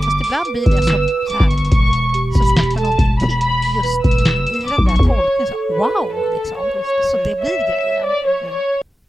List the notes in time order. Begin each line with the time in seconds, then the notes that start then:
Already playing: G1
0.03 D6, closed hi-hat
0.24 open hi-hat
0.45 B4, closed hi-hat
0.66 G1 E6, kick, closed hi-hat
0.71 closed hi-hat
0.77 closed hi-hat
0.82 closed hi-hat
0.87 snare, clap, closed hi-hat
1.08 closed hi-hat
1.29 D6, closed hi-hat
1.40 G1, kick
1.51 C#6, closed hi-hat
1.58 closed hi-hat
1.65 closed hi-hat
1.72 E1 C#6, kick, closed hi-hat
1.93 closed hi-hat
2.14 G4, closed hi-hat
2.35 E1 B5, kick, closed hi-hat
2.42 closed hi-hat
2.49 closed hi-hat
2.56 snare, clap, closed hi-hat
2.63 closed hi-hat
2.70 closed hi-hat
2.78 A4 A5, closed hi-hat
2.85 closed hi-hat
2.92 closed hi-hat
2.99 E1, kick, closed hi-hat
3.20 B5, closed hi-hat
3.30 closed hi-hat
3.41 B5, closed hi-hat
3.62 open hi-hat
3.83 B4, closed hi-hat
4.04 E1 E6, kick, closed hi-hat
4.11 closed hi-hat
4.18 closed hi-hat
4.25 snare, clap, closed hi-hat
4.36 F#1
4.46 closed hi-hat
4.54 closed hi-hat
4.61 closed hi-hat
4.67 D6, closed hi-hat
4.78 B1, kick
4.89 C#6, closed hi-hat
4.96 E2, kick, closed hi-hat
5.03 closed hi-hat
5.10 C#5
5.52 A4
5.74 B4
6.16 A4 B4
6.58 C#5
6.79 C#5
7.21 C#5
7.42 E5
8.05 D5
8.27 C#5
8.48 C#5